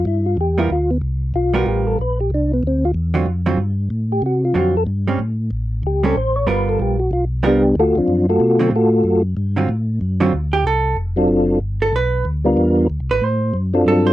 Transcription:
X:1
M:4/4
L:1/8
Q:"Swing" 1/4=187
K:G
V:1 name="Tonewheel organ"
E =F G E F B, z2 | =F ^F G A B G D B, | C ^E z6 | z G F ^E F A z2 |
z4 G A ^B ^c | B A G F =F z [G,B,DG]2 | [A,^EFA] [^E,CDE]2 [A,EFA]3 [A,EFA]2- | [A,^EFA] z6 z |
z4 z [F,CD^EA]3 | z4 z [G,B,D=F^A]3 | z4 z [F,CD^EA]3 |]
V:2 name="Hollow-body jazz guitar"
z3 [G,B,=F^A] z4 | z [G,B,=F^A]3 z4 | z3 [D,F,C^E] z [D,F,CE] z2 | z4 [D,F,C^E] z2 [G,C^C] |
z4 z [G,^B,^C] z2 | [G,B,=F^A]3 z3 [G,B,FA] z | z4 z [D,F,C^E] z2 | z3 [D,F,C^E] z3 [D,F,CE] |
z G A2 z4 | z A B2 z4 | z B c2 z2 A c |]
V:3 name="Tonewheel organ" clef=bass
G,,2 E,,2 D,,2 C,,2 | B,,,2 A,,,2 ^A,,,2 C,,2 | D,,2 E,,2 ^E,,2 G,,2 | A,,2 C,2 ^E,,2 G,,2 |
A,,2 A,,,2 ^C,,2 A,,,2 | G,,,2 ^A,,,2 B,,,2 C,,2 | D,, D,, F,,2 B,,2 A,,2 | F,,2 G,,2 A,,2 F,,2 |
D,,2 C,,2 ^E,,,2 F,,,2 | G,,,2 B,,,2 D,,2 E,,2 | (3D,, C,, A,,, A,,2 F,,2 G,,2 |]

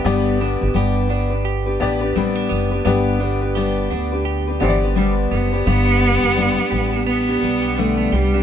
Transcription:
X:1
M:4/4
L:1/16
Q:"Swing 16ths" 1/4=85
K:G
V:1 name="Upright piano"
[B,DGd]6 z4 [B,DGd]4 z2 | [B,DGB]6 z4 [B,DGcd]4 z2 | z16 |]
V:2 name="Clean electric guitar"
B,2 D2 G2 D2 G2 B,2 C D B,2 | B,2 D2 G2 D2 G2 B,2 D2 B,2 | B, D B, G D B, G D B, D B, G D B, G D |]
V:3 name="Steel-string acoustic guitar"
[G,B,DGB]2 [B,DGB] [DGB] [G,B,DGB]2 [B,DGB] [DGB]2 [DGB] [B,DGB] [DGB] [G,B,DGB]3 [DGB] | [G,B,DGB]2 [B,DGB] [DGB] [G,B,DGB]2 [B,DGB] [DGB]2 [DGB] [B,DGB] [DGB] [G,B,DGB]3 [DGB] | [G,,D,G,B,DG]4 [G,,D,G,B,DG] [G,B,DG] [G,B,DG] [G,B,DG]2 [G,B,DG] [G,B,DG]2 [G,,D,G,B,DG]2 [G,B,DG] [G,B,DG] |]
V:4 name="Cello" clef=bass
z16 | z8 z2 E,2 G,2 B,2- | B,8 B,4 A,2 G,2 |]
V:5 name="Upright bass" clef=bass
G,,,3 G,,, G,,,6 A,,,2 A,,,2 F,,,2 | G,,,6 D,,4 G,,,4 F,,,2 | G,,,3 F,,,2 z A,,,4 B,,,4 C,,2 |]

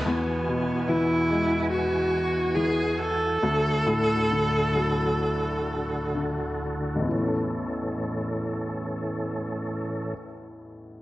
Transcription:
X:1
M:4/4
L:1/8
Q:1/4=65
K:A
V:1 name="Cello"
B,2 E2 F2 G A- | A6 z2 | z8 |]
V:2 name="Tonewheel organ" clef=bass
[E,,E,Fg]8 | [D,,D,FA]8 | [A,,E,CA]8 |]
V:3 name="Upright piano" clef=bass
E,, B,, E, G,3 E,2 | D,, A,, D, F,3 D,2 | [A,,,E,,E,A,CA]8 |]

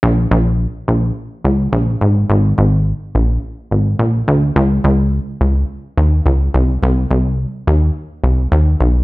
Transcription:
X:1
M:4/4
L:1/16
Q:1/4=106
K:Bbm
V:1 name="Analog synth bass" clef=bass
B,,,2 B,,,3 z B,,,2 z2 D,,2 B,,,2 A,,,2 | A,,,2 A,,,3 z B,,,2 z2 A,,,2 B,,,2 =D,,2 | D,,2 D,,3 z D,,2 z2 E,,2 D,,2 C,,2 | C,,2 C,,3 z E,,2 z2 C,,2 E,,2 _C,,2 |]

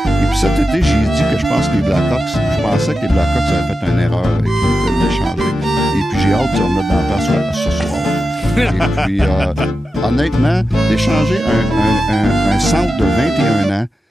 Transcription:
X:1
M:4/4
L:1/16
Q:"Swing" 1/4=158
K:Dm
V:1 name="Violin"
f2 g2 f2 e2 f2 e4 f2- | f2 d3/2 _e/2 =e2 f2 e2 d2 c2 e2 | f8 z6 c'2- | c'2 b4 g2 c'2 b4 a2 |
g2 f2 a2 g4 f2 e2 d2- | d2 f8 z6 | z16 | ^c2 ^B4 c4 a4 g2 |
f2 g2 f2 e2 f2 e2 f2 d2 |]
V:2 name="Clarinet"
D2 E2 D2 C2 D2 B,4 D2- | D2 B,3/2 B,/2 C2 D2 C2 B,2 A,2 C2 | D8 z6 G2- | G2 G4 E2 G2 G4 F2 |
D2 D2 F2 D4 D2 B,2 A,2- | A,2 D8 z6 | z16 | A,2 A,4 A,4 E4 E2 |
D2 E2 D2 C2 D2 C2 D2 A,2 |]
V:3 name="Steel-string acoustic guitar"
[D,F,B,DG]2 z2 [D,F,B,DG] z3 [D,F,B,DG]2 [B,DG]2 [D,F,B,DG] z3 | [D,F,CDA]2 z2 [D,F,CDA] z3 [D,F,CDA]2 [CDA]2 [D,F,CDA] z3 | [D,F,CDA]2 z2 [D,F,CDA] z3 [D,F,CDA]2 [CDA]2 [D,F,CDA] z3 | [D,F,B,DG]2 z2 [D,F,B,DG] z3 [D,F,B,DG]2 [B,DG]2 [D,F,B,DG] z3 |
[D,F,B,DG]2 z2 [D,F,B,DG] z3 [D,F,B,DG]2 [B,DG]2 [D,F,B,DG] z3 | [D,F,CDA]2 z2 [D,F,CDA] z3 [D,F,CDA]2 [CDA]2 [D,F,CDA] z3 | [D,F,CDA]2 z2 [D,F,CDA] z3 [D,F,CDA]2 [CDA]2 [D,F,CDA] z3 | [E,G,^CEA]2 z2 [E,G,CEA] z3 [E,G,CEA]2 [CEA]2 [E,G,CEA] z3 |
[D,F,B,DG]2 z2 [D,F,B,DG] z3 [D,F,B,DG]2 [B,DG]2 [D,F,B,DG] z3 |]
V:4 name="Steel-string acoustic guitar"
[D,F,B,DG]2 z2 [D,F,B,DG] z3 [D,F,B,DG]2 z2 [D,F,B,DG] z3 | [D,F,CDA]2 z2 [D,F,CDA] z3 [D,F,CDA]2 z2 [D,F,CDA] z3 | [D,F,CDA]2 z2 [D,F,CDA] z3 [D,F,CDA]2 z2 [D,F,CDA] z3 | [D,F,B,DG]2 z2 [D,F,B,DG] z3 [D,F,B,DG]2 z2 [D,F,B,DG] z3 |
[D,F,B,DG]2 z2 [D,F,B,DG] z3 [D,F,B,DG]2 z2 [D,F,B,DG] z3 | [D,F,CDA]2 z2 [D,F,CDA] z3 [D,F,CDA]2 z2 [D,F,CDA] z3 | [D,F,CDA]2 z2 [D,F,CDA] z3 [D,F,CDA]2 z2 [D,F,CDA] z3 | [E,G,^CEA]2 z2 [E,G,CEA] z3 [E,G,CEA]2 z2 [E,G,CEA] z3 |
[D,F,B,DG]2 z2 [D,F,B,DG] z3 [D,F,B,DG]2 z2 [D,F,B,DG] z3 |]
V:5 name="Upright bass" clef=bass
G,,,8 D,,8 | D,,8 A,,,8 | D,,8 B,,,4 A,,,4 | G,,,8 D,,8 |
G,,,8 D,,8 | D,,8 A,,,8 | D,,8 C,,4 B,,,4 | A,,,8 E,,,8 |
G,,,8 D,,8 |]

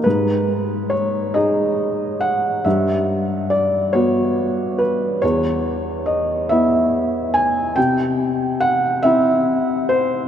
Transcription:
X:1
M:6/8
L:1/8
Q:3/8=47
K:G#m
V:1 name="Felt piano"
B2 c d2 f | e2 =d c2 B | c2 d e2 g | =g2 f e2 =c |]
V:2 name="Felt piano"
G,,3 [DG]3 | =G,,3 [B,F]3 | E,,3 [B,E]3 | =C,3 [=CE]3 |]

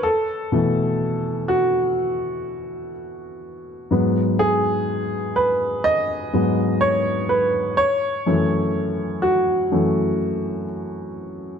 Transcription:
X:1
M:4/4
L:1/8
Q:"Swing 16ths" 1/4=62
K:Bmix
V:1 name="Grand piano"
A3 F3 z2 | z G2 B d2 c B | c3 F3 z2 |]
V:2 name="Grand piano" clef=bass
z [B,,E,A,]3 z4 | [G,,F,B,] z4 [G,,F,B,] z2 | z [F,,E,A,]3 [F,,E,A,] z3 |]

